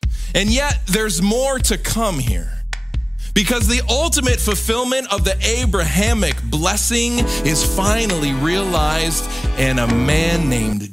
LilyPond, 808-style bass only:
\new Staff \with { instrumentName = "808-style bass" } { \clef bass \time 4/4 \key e \dorian \tempo 4 = 67 e,,8 e,,4~ e,,16 e,,8. e,,8. e,,8. | b,,8. b,,8 r8 b,,8 b,,8 b,,4~ b,,16 | e,,8 e,,4~ e,,16 e,,8. fis,,8 cis,16 fis,,8. | }